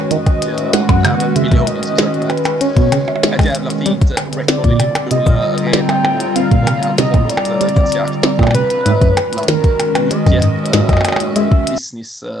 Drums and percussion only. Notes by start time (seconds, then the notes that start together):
0.11 closed hi-hat
0.26 kick, closed hi-hat, percussion blips
0.42 closed hi-hat
0.58 closed hi-hat
0.73 snare, closed hi-hat
0.89 kick, closed hi-hat, percussion blips
1.05 closed hi-hat, percussion blips
1.20 closed hi-hat
1.36 closed hi-hat
1.52 kick, closed hi-hat
1.67 closed hi-hat
1.83 closed hi-hat
1.98 snare
2.14 closed hi-hat
2.22 closed hi-hat
2.30 closed hi-hat, percussion blips
2.38 closed hi-hat
2.45 closed hi-hat, percussion blips
2.61 closed hi-hat
2.77 kick, closed hi-hat
2.92 closed hi-hat, percussion blips
3.08 percussion blips
3.16 percussion blips
3.23 snare, closed hi-hat, percussion blips
3.31 percussion blips
3.39 kick, closed hi-hat, percussion blips
3.41 closed hi-hat
3.43 closed hi-hat
3.46 closed hi-hat
3.48 closed hi-hat
3.50 closed hi-hat
3.52 closed hi-hat
3.55 closed hi-hat
3.70 closed hi-hat
3.86 closed hi-hat
4.02 kick, closed hi-hat
4.17 closed hi-hat, percussion blips
4.33 closed hi-hat
4.48 snare, closed hi-hat
4.64 kick, closed hi-hat
4.80 closed hi-hat, percussion blips
4.95 closed hi-hat, percussion blips
5.11 closed hi-hat
5.26 kick, shaker
5.58 closed hi-hat
5.73 snare, closed hi-hat
5.89 closed hi-hat, percussion blips
6.05 percussion blips
6.20 closed hi-hat
6.36 closed hi-hat
6.51 kick, closed hi-hat
6.67 closed hi-hat, percussion blips
6.83 closed hi-hat
6.98 snare, closed hi-hat, shaker
7.14 kick, closed hi-hat
7.30 closed hi-hat
7.37 percussion blips
7.45 closed hi-hat
7.61 closed hi-hat
7.69 closed hi-hat
7.76 kick, shaker
7.92 closed hi-hat
8.08 closed hi-hat
8.23 snare
8.39 kick, percussion blips
8.43 percussion blips
8.47 percussion blips
8.51 closed hi-hat, percussion blips
8.70 closed hi-hat
8.86 closed hi-hat
9.01 kick, closed hi-hat
9.17 closed hi-hat, percussion blips
9.33 closed hi-hat
9.38 closed hi-hat
9.43 closed hi-hat
9.48 snare, closed hi-hat
9.64 kick, closed hi-hat
9.80 closed hi-hat, percussion blips
9.95 closed hi-hat, percussion blips
10.11 closed hi-hat
10.26 kick, closed hi-hat, percussion blips
10.42 closed hi-hat
10.66 closed hi-hat
10.73 snare, closed hi-hat
10.89 kick, closed hi-hat, percussion blips
10.93 percussion blips
10.97 percussion blips
11.01 closed hi-hat, percussion blips
11.05 percussion blips
11.08 percussion blips
11.12 percussion blips
11.16 closed hi-hat, percussion blips
11.36 closed hi-hat
11.52 kick
11.67 closed hi-hat